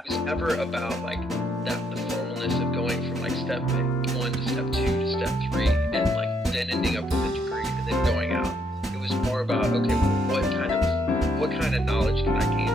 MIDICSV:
0, 0, Header, 1, 5, 480
1, 0, Start_track
1, 0, Key_signature, -1, "major"
1, 0, Tempo, 396825
1, 128, Time_signature, 3, 2, 24, 8
1, 15410, End_track
2, 0, Start_track
2, 0, Title_t, "Grand piano"
2, 0, Program_c, 0, 0
2, 98, Note_on_c, 0, 41, 52
2, 119, Note_on_c, 0, 53, 45
2, 141, Note_on_c, 0, 57, 47
2, 162, Note_on_c, 0, 62, 51
2, 929, Note_on_c, 0, 72, 41
2, 1098, Note_on_c, 0, 69, 41
2, 1176, Note_off_c, 0, 72, 0
2, 1260, Note_on_c, 0, 65, 42
2, 1388, Note_off_c, 0, 69, 0
2, 1420, Note_on_c, 0, 64, 44
2, 1502, Note_off_c, 0, 65, 0
2, 1554, Note_off_c, 0, 41, 0
2, 1565, Note_off_c, 0, 53, 0
2, 1568, Note_off_c, 0, 57, 0
2, 1575, Note_off_c, 0, 62, 0
2, 1577, Note_on_c, 0, 46, 54
2, 1584, Note_on_c, 0, 53, 48
2, 1587, Note_on_c, 0, 57, 51
2, 1593, Note_on_c, 0, 62, 57
2, 1662, Note_off_c, 0, 64, 0
2, 2342, Note_off_c, 0, 57, 0
2, 2360, Note_on_c, 0, 57, 36
2, 2377, Note_off_c, 0, 62, 0
2, 2380, Note_on_c, 0, 72, 39
2, 2395, Note_on_c, 0, 62, 42
2, 2532, Note_on_c, 0, 70, 47
2, 2622, Note_off_c, 0, 72, 0
2, 2684, Note_on_c, 0, 69, 45
2, 2825, Note_off_c, 0, 70, 0
2, 2849, Note_on_c, 0, 65, 45
2, 2933, Note_off_c, 0, 69, 0
2, 2937, Note_on_c, 0, 41, 58
2, 2981, Note_on_c, 0, 48, 51
2, 3007, Note_off_c, 0, 57, 0
2, 3013, Note_off_c, 0, 46, 0
2, 3017, Note_off_c, 0, 53, 0
2, 3025, Note_off_c, 0, 62, 0
2, 3026, Note_on_c, 0, 57, 52
2, 3069, Note_on_c, 0, 62, 67
2, 3096, Note_off_c, 0, 65, 0
2, 3949, Note_on_c, 0, 50, 40
2, 3963, Note_on_c, 0, 60, 35
2, 3980, Note_on_c, 0, 64, 45
2, 4381, Note_on_c, 0, 36, 58
2, 4406, Note_off_c, 0, 48, 0
2, 4413, Note_off_c, 0, 41, 0
2, 4424, Note_on_c, 0, 48, 52
2, 4439, Note_off_c, 0, 50, 0
2, 4446, Note_off_c, 0, 60, 0
2, 4455, Note_off_c, 0, 64, 0
2, 4458, Note_off_c, 0, 57, 0
2, 4469, Note_on_c, 0, 58, 53
2, 4480, Note_off_c, 0, 62, 0
2, 4512, Note_on_c, 0, 65, 61
2, 5407, Note_on_c, 0, 50, 40
2, 5421, Note_on_c, 0, 60, 38
2, 5440, Note_on_c, 0, 67, 47
2, 5717, Note_off_c, 0, 67, 0
2, 5735, Note_on_c, 0, 67, 87
2, 5749, Note_on_c, 0, 62, 51
2, 5855, Note_off_c, 0, 36, 0
2, 5877, Note_off_c, 0, 48, 0
2, 5888, Note_off_c, 0, 50, 0
2, 5895, Note_off_c, 0, 60, 0
2, 5899, Note_off_c, 0, 58, 0
2, 5921, Note_off_c, 0, 65, 0
2, 6213, Note_on_c, 0, 69, 67
2, 6224, Note_off_c, 0, 67, 0
2, 6337, Note_off_c, 0, 62, 0
2, 6689, Note_on_c, 0, 50, 45
2, 6693, Note_on_c, 0, 55, 47
2, 6694, Note_on_c, 0, 72, 75
2, 6698, Note_on_c, 0, 60, 40
2, 6699, Note_on_c, 0, 64, 52
2, 6703, Note_off_c, 0, 69, 0
2, 6835, Note_off_c, 0, 50, 0
2, 6837, Note_off_c, 0, 55, 0
2, 6839, Note_off_c, 0, 60, 0
2, 6840, Note_off_c, 0, 64, 0
2, 6843, Note_off_c, 0, 72, 0
2, 6855, Note_on_c, 0, 74, 82
2, 7145, Note_off_c, 0, 74, 0
2, 7162, Note_on_c, 0, 53, 53
2, 7167, Note_on_c, 0, 55, 51
2, 7169, Note_on_c, 0, 61, 48
2, 7172, Note_on_c, 0, 64, 60
2, 7185, Note_on_c, 0, 76, 97
2, 7199, Note_on_c, 0, 73, 63
2, 7311, Note_off_c, 0, 53, 0
2, 7314, Note_off_c, 0, 55, 0
2, 7314, Note_off_c, 0, 61, 0
2, 7316, Note_off_c, 0, 64, 0
2, 7775, Note_off_c, 0, 76, 0
2, 7782, Note_off_c, 0, 73, 0
2, 8122, Note_on_c, 0, 53, 63
2, 8128, Note_on_c, 0, 55, 53
2, 8129, Note_on_c, 0, 61, 53
2, 8138, Note_on_c, 0, 64, 67
2, 8271, Note_off_c, 0, 53, 0
2, 8274, Note_off_c, 0, 55, 0
2, 8274, Note_off_c, 0, 61, 0
2, 8279, Note_off_c, 0, 64, 0
2, 8493, Note_on_c, 0, 66, 53
2, 8602, Note_on_c, 0, 55, 59
2, 8604, Note_off_c, 0, 66, 0
2, 8606, Note_on_c, 0, 67, 84
2, 8607, Note_on_c, 0, 60, 54
2, 8611, Note_on_c, 0, 65, 49
2, 8618, Note_on_c, 0, 69, 59
2, 8751, Note_off_c, 0, 55, 0
2, 8753, Note_off_c, 0, 60, 0
2, 8755, Note_off_c, 0, 65, 0
2, 8759, Note_off_c, 0, 69, 0
2, 9090, Note_on_c, 0, 69, 68
2, 9099, Note_off_c, 0, 67, 0
2, 9556, Note_off_c, 0, 69, 0
2, 9557, Note_on_c, 0, 55, 62
2, 9571, Note_on_c, 0, 60, 55
2, 9573, Note_on_c, 0, 65, 56
2, 9574, Note_on_c, 0, 69, 68
2, 9575, Note_on_c, 0, 72, 82
2, 9708, Note_off_c, 0, 55, 0
2, 9715, Note_off_c, 0, 60, 0
2, 9716, Note_off_c, 0, 65, 0
2, 9716, Note_off_c, 0, 69, 0
2, 9738, Note_off_c, 0, 72, 0
2, 9741, Note_on_c, 0, 74, 78
2, 10031, Note_on_c, 0, 55, 59
2, 10037, Note_on_c, 0, 60, 58
2, 10045, Note_on_c, 0, 65, 58
2, 10047, Note_on_c, 0, 72, 66
2, 10059, Note_off_c, 0, 74, 0
2, 10086, Note_on_c, 0, 69, 61
2, 10185, Note_off_c, 0, 55, 0
2, 10188, Note_off_c, 0, 60, 0
2, 10192, Note_off_c, 0, 65, 0
2, 10193, Note_off_c, 0, 72, 0
2, 10999, Note_off_c, 0, 69, 0
2, 11003, Note_on_c, 0, 55, 51
2, 11010, Note_on_c, 0, 60, 48
2, 11011, Note_on_c, 0, 65, 49
2, 11018, Note_on_c, 0, 69, 56
2, 11150, Note_off_c, 0, 55, 0
2, 11154, Note_off_c, 0, 60, 0
2, 11155, Note_off_c, 0, 65, 0
2, 11158, Note_off_c, 0, 69, 0
2, 11478, Note_on_c, 0, 50, 58
2, 11486, Note_on_c, 0, 55, 57
2, 11490, Note_on_c, 0, 67, 84
2, 11491, Note_on_c, 0, 60, 57
2, 11499, Note_on_c, 0, 65, 61
2, 11515, Note_on_c, 0, 62, 56
2, 11962, Note_on_c, 0, 69, 75
2, 11980, Note_off_c, 0, 67, 0
2, 12092, Note_off_c, 0, 50, 0
2, 12096, Note_off_c, 0, 55, 0
2, 12098, Note_off_c, 0, 60, 0
2, 12099, Note_off_c, 0, 62, 0
2, 12102, Note_off_c, 0, 65, 0
2, 12113, Note_on_c, 0, 50, 57
2, 12122, Note_on_c, 0, 55, 54
2, 12123, Note_on_c, 0, 60, 52
2, 12126, Note_on_c, 0, 65, 59
2, 12408, Note_off_c, 0, 69, 0
2, 12448, Note_on_c, 0, 72, 82
2, 12575, Note_off_c, 0, 50, 0
2, 12578, Note_off_c, 0, 55, 0
2, 12582, Note_off_c, 0, 60, 0
2, 12586, Note_off_c, 0, 65, 0
2, 12594, Note_on_c, 0, 50, 49
2, 12596, Note_on_c, 0, 55, 48
2, 12598, Note_off_c, 0, 72, 0
2, 12600, Note_on_c, 0, 60, 46
2, 12604, Note_on_c, 0, 65, 54
2, 12616, Note_on_c, 0, 74, 84
2, 12905, Note_off_c, 0, 74, 0
2, 12932, Note_on_c, 0, 76, 97
2, 12944, Note_on_c, 0, 70, 57
2, 13080, Note_off_c, 0, 50, 0
2, 13081, Note_off_c, 0, 55, 0
2, 13083, Note_off_c, 0, 60, 0
2, 13085, Note_off_c, 0, 65, 0
2, 13396, Note_on_c, 0, 50, 68
2, 13400, Note_on_c, 0, 55, 67
2, 13402, Note_on_c, 0, 60, 66
2, 13412, Note_on_c, 0, 64, 80
2, 13526, Note_off_c, 0, 76, 0
2, 13533, Note_off_c, 0, 70, 0
2, 14010, Note_off_c, 0, 50, 0
2, 14012, Note_off_c, 0, 55, 0
2, 14013, Note_off_c, 0, 60, 0
2, 14018, Note_off_c, 0, 64, 0
2, 14252, Note_on_c, 0, 66, 56
2, 14363, Note_off_c, 0, 66, 0
2, 14363, Note_on_c, 0, 67, 82
2, 14386, Note_on_c, 0, 62, 55
2, 14832, Note_on_c, 0, 50, 64
2, 14836, Note_on_c, 0, 55, 51
2, 14839, Note_on_c, 0, 69, 80
2, 14842, Note_on_c, 0, 60, 48
2, 14846, Note_on_c, 0, 65, 62
2, 14856, Note_off_c, 0, 67, 0
2, 14973, Note_off_c, 0, 62, 0
2, 15325, Note_on_c, 0, 70, 87
2, 15334, Note_off_c, 0, 69, 0
2, 15410, Note_off_c, 0, 50, 0
2, 15410, Note_off_c, 0, 55, 0
2, 15410, Note_off_c, 0, 60, 0
2, 15410, Note_off_c, 0, 65, 0
2, 15410, Note_off_c, 0, 70, 0
2, 15410, End_track
3, 0, Start_track
3, 0, Title_t, "Upright bass"
3, 0, Program_c, 1, 32
3, 5882, Note_on_c, 1, 41, 84
3, 6351, Note_off_c, 1, 41, 0
3, 6357, Note_on_c, 1, 36, 77
3, 6828, Note_off_c, 1, 36, 0
3, 6839, Note_on_c, 1, 38, 90
3, 7137, Note_off_c, 1, 38, 0
3, 7315, Note_on_c, 1, 45, 79
3, 7787, Note_off_c, 1, 45, 0
3, 7797, Note_on_c, 1, 41, 77
3, 8264, Note_off_c, 1, 41, 0
3, 8271, Note_on_c, 1, 40, 89
3, 8745, Note_off_c, 1, 40, 0
3, 8754, Note_on_c, 1, 38, 77
3, 9226, Note_off_c, 1, 38, 0
3, 9237, Note_on_c, 1, 36, 73
3, 9707, Note_off_c, 1, 36, 0
3, 9718, Note_on_c, 1, 40, 84
3, 10188, Note_off_c, 1, 40, 0
3, 10198, Note_on_c, 1, 41, 80
3, 10668, Note_off_c, 1, 41, 0
3, 10684, Note_on_c, 1, 43, 75
3, 11151, Note_off_c, 1, 43, 0
3, 11164, Note_on_c, 1, 45, 78
3, 11631, Note_off_c, 1, 45, 0
3, 11641, Note_on_c, 1, 46, 75
3, 12106, Note_off_c, 1, 46, 0
3, 12113, Note_on_c, 1, 43, 78
3, 12585, Note_off_c, 1, 43, 0
3, 12595, Note_on_c, 1, 41, 84
3, 12894, Note_off_c, 1, 41, 0
3, 13078, Note_on_c, 1, 40, 81
3, 13547, Note_off_c, 1, 40, 0
3, 13559, Note_on_c, 1, 38, 80
3, 14028, Note_off_c, 1, 38, 0
3, 14039, Note_on_c, 1, 36, 87
3, 14508, Note_off_c, 1, 36, 0
3, 14521, Note_on_c, 1, 29, 88
3, 14989, Note_off_c, 1, 29, 0
3, 15001, Note_on_c, 1, 33, 86
3, 15410, Note_off_c, 1, 33, 0
3, 15410, End_track
4, 0, Start_track
4, 0, Title_t, "Muted upright bass strokes"
4, 7155, Note_on_c, 9, 29, 33
4, 7276, Note_off_c, 9, 29, 0
4, 12915, Note_on_c, 9, 29, 38
4, 13036, Note_off_c, 9, 29, 0
4, 15410, End_track
5, 0, Start_track
5, 0, Title_t, "Drums"
5, 122, Note_on_c, 9, 25, 39
5, 122, Note_on_c, 9, 36, 19
5, 122, Note_on_c, 9, 38, 34
5, 243, Note_off_c, 9, 36, 0
5, 243, Note_off_c, 9, 38, 0
5, 437, Note_on_c, 9, 36, 43
5, 558, Note_off_c, 9, 36, 0
5, 596, Note_on_c, 9, 44, 49
5, 599, Note_on_c, 9, 38, 52
5, 717, Note_off_c, 9, 44, 0
5, 720, Note_off_c, 9, 38, 0
5, 923, Note_on_c, 9, 38, 30
5, 1044, Note_off_c, 9, 38, 0
5, 1082, Note_on_c, 9, 36, 21
5, 1082, Note_on_c, 9, 38, 39
5, 1203, Note_off_c, 9, 36, 0
5, 1203, Note_off_c, 9, 38, 0
5, 1398, Note_on_c, 9, 36, 43
5, 1519, Note_off_c, 9, 36, 0
5, 1570, Note_off_c, 9, 25, 0
5, 1570, Note_on_c, 9, 25, 36
5, 1570, Note_on_c, 9, 38, 36
5, 1691, Note_off_c, 9, 38, 0
5, 2041, Note_on_c, 9, 44, 49
5, 2045, Note_on_c, 9, 36, 20
5, 2045, Note_on_c, 9, 38, 55
5, 2162, Note_off_c, 9, 44, 0
5, 2166, Note_off_c, 9, 36, 0
5, 2166, Note_off_c, 9, 38, 0
5, 2367, Note_on_c, 9, 38, 34
5, 2488, Note_off_c, 9, 38, 0
5, 2526, Note_on_c, 9, 44, 53
5, 2528, Note_on_c, 9, 36, 19
5, 2529, Note_on_c, 9, 38, 51
5, 2646, Note_off_c, 9, 44, 0
5, 2649, Note_off_c, 9, 36, 0
5, 2650, Note_off_c, 9, 38, 0
5, 2851, Note_on_c, 9, 38, 32
5, 2972, Note_off_c, 9, 38, 0
5, 3011, Note_on_c, 9, 36, 18
5, 3013, Note_off_c, 9, 25, 0
5, 3013, Note_on_c, 9, 25, 47
5, 3013, Note_on_c, 9, 38, 35
5, 3132, Note_off_c, 9, 36, 0
5, 3134, Note_off_c, 9, 38, 0
5, 3490, Note_on_c, 9, 44, 52
5, 3491, Note_on_c, 9, 36, 26
5, 3493, Note_on_c, 9, 38, 55
5, 3611, Note_off_c, 9, 44, 0
5, 3612, Note_off_c, 9, 36, 0
5, 3614, Note_off_c, 9, 38, 0
5, 3809, Note_on_c, 9, 38, 31
5, 3930, Note_off_c, 9, 38, 0
5, 3971, Note_on_c, 9, 38, 39
5, 3972, Note_on_c, 9, 36, 20
5, 4092, Note_off_c, 9, 38, 0
5, 4093, Note_off_c, 9, 36, 0
5, 4449, Note_on_c, 9, 36, 26
5, 4452, Note_off_c, 9, 25, 0
5, 4452, Note_on_c, 9, 25, 40
5, 4452, Note_on_c, 9, 38, 35
5, 4570, Note_off_c, 9, 36, 0
5, 4573, Note_off_c, 9, 38, 0
5, 4922, Note_on_c, 9, 44, 57
5, 4926, Note_on_c, 9, 38, 44
5, 5043, Note_off_c, 9, 44, 0
5, 5047, Note_off_c, 9, 38, 0
5, 5085, Note_on_c, 9, 38, 43
5, 5206, Note_off_c, 9, 38, 0
5, 5241, Note_on_c, 9, 43, 62
5, 5362, Note_off_c, 9, 43, 0
5, 5400, Note_on_c, 9, 38, 46
5, 5521, Note_off_c, 9, 38, 0
5, 5716, Note_on_c, 9, 49, 59
5, 5720, Note_on_c, 9, 36, 64
5, 5837, Note_off_c, 9, 49, 0
5, 5841, Note_off_c, 9, 36, 0
5, 5877, Note_off_c, 9, 25, 0
5, 5877, Note_on_c, 9, 25, 43
5, 5877, Note_on_c, 9, 38, 37
5, 5883, Note_on_c, 9, 36, 17
5, 5998, Note_off_c, 9, 38, 0
5, 6004, Note_off_c, 9, 36, 0
5, 6355, Note_on_c, 9, 44, 57
5, 6359, Note_on_c, 9, 38, 50
5, 6362, Note_on_c, 9, 36, 19
5, 6476, Note_off_c, 9, 44, 0
5, 6480, Note_off_c, 9, 38, 0
5, 6483, Note_off_c, 9, 36, 0
5, 6673, Note_on_c, 9, 38, 32
5, 6794, Note_off_c, 9, 38, 0
5, 6841, Note_on_c, 9, 36, 22
5, 6843, Note_on_c, 9, 38, 37
5, 6962, Note_off_c, 9, 36, 0
5, 6964, Note_off_c, 9, 38, 0
5, 7321, Note_off_c, 9, 25, 0
5, 7321, Note_on_c, 9, 25, 38
5, 7321, Note_on_c, 9, 36, 22
5, 7321, Note_on_c, 9, 38, 39
5, 7442, Note_off_c, 9, 36, 0
5, 7442, Note_off_c, 9, 38, 0
5, 7798, Note_on_c, 9, 44, 54
5, 7799, Note_on_c, 9, 36, 18
5, 7801, Note_on_c, 9, 38, 54
5, 7919, Note_off_c, 9, 44, 0
5, 7920, Note_off_c, 9, 36, 0
5, 7922, Note_off_c, 9, 38, 0
5, 8115, Note_on_c, 9, 38, 35
5, 8236, Note_off_c, 9, 38, 0
5, 8276, Note_on_c, 9, 44, 45
5, 8279, Note_on_c, 9, 38, 53
5, 8280, Note_on_c, 9, 36, 24
5, 8397, Note_off_c, 9, 44, 0
5, 8400, Note_off_c, 9, 38, 0
5, 8401, Note_off_c, 9, 36, 0
5, 8591, Note_on_c, 9, 51, 72
5, 8597, Note_on_c, 9, 36, 80
5, 8712, Note_off_c, 9, 51, 0
5, 8717, Note_off_c, 9, 36, 0
5, 8761, Note_off_c, 9, 25, 0
5, 8761, Note_on_c, 9, 25, 43
5, 9241, Note_on_c, 9, 44, 51
5, 9244, Note_on_c, 9, 36, 23
5, 9244, Note_on_c, 9, 38, 56
5, 9362, Note_off_c, 9, 44, 0
5, 9365, Note_off_c, 9, 36, 0
5, 9365, Note_off_c, 9, 38, 0
5, 9566, Note_on_c, 9, 38, 35
5, 9687, Note_off_c, 9, 38, 0
5, 9723, Note_on_c, 9, 38, 40
5, 9844, Note_off_c, 9, 38, 0
5, 10205, Note_off_c, 9, 25, 0
5, 10205, Note_on_c, 9, 25, 47
5, 10205, Note_on_c, 9, 36, 18
5, 10205, Note_on_c, 9, 38, 39
5, 10326, Note_off_c, 9, 36, 0
5, 10326, Note_off_c, 9, 38, 0
5, 10683, Note_on_c, 9, 44, 53
5, 10685, Note_on_c, 9, 36, 21
5, 10686, Note_on_c, 9, 38, 53
5, 10804, Note_off_c, 9, 44, 0
5, 10806, Note_off_c, 9, 36, 0
5, 10807, Note_off_c, 9, 38, 0
5, 11006, Note_on_c, 9, 38, 33
5, 11127, Note_off_c, 9, 38, 0
5, 11166, Note_on_c, 9, 36, 21
5, 11167, Note_on_c, 9, 38, 40
5, 11287, Note_off_c, 9, 36, 0
5, 11288, Note_off_c, 9, 38, 0
5, 11645, Note_off_c, 9, 25, 0
5, 11645, Note_on_c, 9, 25, 51
5, 11645, Note_on_c, 9, 36, 20
5, 11645, Note_on_c, 9, 38, 36
5, 11766, Note_off_c, 9, 36, 0
5, 11766, Note_off_c, 9, 38, 0
5, 11961, Note_on_c, 9, 36, 69
5, 11962, Note_on_c, 9, 51, 62
5, 12082, Note_off_c, 9, 36, 0
5, 12083, Note_off_c, 9, 51, 0
5, 12132, Note_on_c, 9, 44, 51
5, 12253, Note_off_c, 9, 44, 0
5, 12443, Note_on_c, 9, 38, 35
5, 12564, Note_off_c, 9, 38, 0
5, 12604, Note_on_c, 9, 36, 22
5, 12607, Note_on_c, 9, 38, 40
5, 12725, Note_off_c, 9, 36, 0
5, 12728, Note_off_c, 9, 38, 0
5, 13082, Note_off_c, 9, 25, 0
5, 13082, Note_on_c, 9, 25, 34
5, 13082, Note_on_c, 9, 38, 34
5, 13083, Note_on_c, 9, 36, 22
5, 13203, Note_off_c, 9, 38, 0
5, 13204, Note_off_c, 9, 36, 0
5, 13563, Note_on_c, 9, 36, 19
5, 13563, Note_on_c, 9, 38, 39
5, 13684, Note_off_c, 9, 36, 0
5, 13684, Note_off_c, 9, 38, 0
5, 14043, Note_on_c, 9, 44, 58
5, 14044, Note_on_c, 9, 36, 17
5, 14046, Note_on_c, 9, 38, 53
5, 14164, Note_off_c, 9, 44, 0
5, 14165, Note_off_c, 9, 36, 0
5, 14167, Note_off_c, 9, 38, 0
5, 14363, Note_on_c, 9, 38, 36
5, 14484, Note_off_c, 9, 38, 0
5, 14524, Note_off_c, 9, 25, 0
5, 14524, Note_on_c, 9, 25, 36
5, 14524, Note_on_c, 9, 38, 34
5, 14525, Note_on_c, 9, 36, 24
5, 14645, Note_off_c, 9, 38, 0
5, 14646, Note_off_c, 9, 36, 0
5, 15000, Note_on_c, 9, 44, 55
5, 15004, Note_on_c, 9, 38, 57
5, 15005, Note_on_c, 9, 36, 23
5, 15121, Note_off_c, 9, 44, 0
5, 15125, Note_off_c, 9, 38, 0
5, 15126, Note_off_c, 9, 36, 0
5, 15323, Note_on_c, 9, 38, 38
5, 15410, Note_off_c, 9, 25, 0
5, 15410, Note_off_c, 9, 38, 0
5, 15410, End_track
0, 0, End_of_file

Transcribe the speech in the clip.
it was never about like that the formalness of going from like step one to step two to step three and like then ending up with a degree and then going out. It was more about okay, well, what kind of what kind of knowledge can I gain